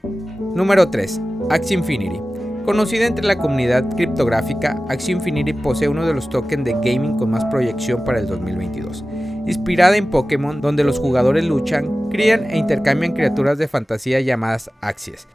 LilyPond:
<<
  \new Staff \with { instrumentName = "Felt piano" } { \time 4/4 \key a \major \tempo 4 = 89 r8 a'4. b'2 | cis''4 e''2~ e''8 r8 | r8 cis''4. d''4 e''4 | d''2. r4 |
b'4 cis''4 d''8 e''4 fis''8 | }
  \new Staff \with { instrumentName = "Felt piano" } { \time 4/4 \key a \major a,,8 a8 cis'8 a8 e,8 a8 cis'8 a8 | a,,8 e,8 cis'8 a8 e,8 a8 cis'8 a8 | d,8 a8 cis'8 a8 a,8 a8 cis'8 a8 | d,8 a,8 cis8 a8 a,8 a8 cis'8 a8 |
e,8 gis8 b8 gis8 b,8 gis8 b8 gis8 | }
>>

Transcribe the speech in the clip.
Número 3. Axie Infinity. Conocida entre la comunidad criptográfica, Axie Infinity posee uno de los tokens de gaming con más proyección para el 2022 inspirada en Pokémon, donde los jugadores luchan, crían e intercambian criaturas de fantasía llamadas Axies.